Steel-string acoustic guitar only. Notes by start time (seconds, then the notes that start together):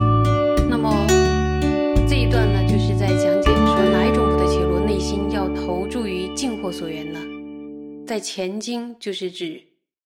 Already playing: A3 D4 F#4
0.25 D4
0.57 D3
0.91 E4
1.08 F#4
1.25 A3
1.62 D4
1.96 A2
2.33 F#4
2.69 A3
3.08 D4
3.46 D3
3.56 A3
3.66 D4
3.76 F#4
3.86 A4